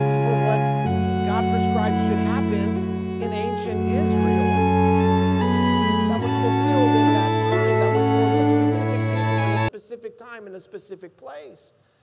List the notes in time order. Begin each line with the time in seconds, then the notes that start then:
Already playing: C#3 G#3 F4 G#5
0.84 F#2 A3 F#4 F#5
1.81 E4
2.76 F#4
3.22 G#4
3.68 F#2 A3 F#4
4.14 G#5
4.57 C#4 A4
5.00 A5
5.39 B3 G#4 B5
5.82 A3
6.21 A2 C#4 F#4
6.25 A5
6.64 D4
7.07 E4 A4
7.52 F#4 E5
7.94 C#4 F#5
8.34 D4
8.75 E4 C#5
9.16 A5
9.38 G#5
9.56 A5